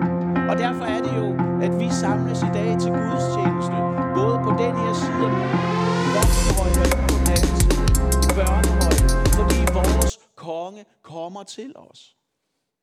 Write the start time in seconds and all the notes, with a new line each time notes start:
Already playing: F3 C4 F4 C5 G5 G#5
0.02 F3
0.36 C4
0.71 F5 C6
0.87 C4
1.04 C3
1.39 F3
1.90 C4
2.08 C3
2.42 F3
2.94 C4
3.11 C3
3.45 F3, riser
3.98 C4
4.15 C3
4.50 F3
5.02 C4
5.19 C3
5.53 F3
6.05 C4
6.22 F1 F3 F4 G#4 C5, kick, snare, closed hi-hat, crash, impact
6.33 tambourine
6.50 kick, snare
6.57 C2, closed hi-hat
6.74 C4, closed hi-hat
6.85 snare
6.91 C3, snare, closed hi-hat
7.09 snare, closed hi-hat
7.26 F3, closed hi-hat
7.36 kick, tambourine
7.43 snare
7.60 F1, kick, closed hi-hat
7.71 snare, tambourine
7.77 C4
7.88 kick
7.94 C2 C3, closed hi-hat
8.12 closed hi-hat
8.22 tambourine
8.29 F3, snare, closed hi-hat
8.47 closed hi-hat
8.64 snare, closed hi-hat
8.81 C4, tambourine
8.91 snare
8.98 F1 C3, kick, closed hi-hat
9.09 tambourine
9.25 kick, snare
9.32 C2 F3, closed hi-hat
9.50 snare, closed hi-hat
9.67 snare, closed hi-hat
9.84 C4, snare, closed hi-hat
9.88 snare
9.90 snare
10.02 C3, closed hi-hat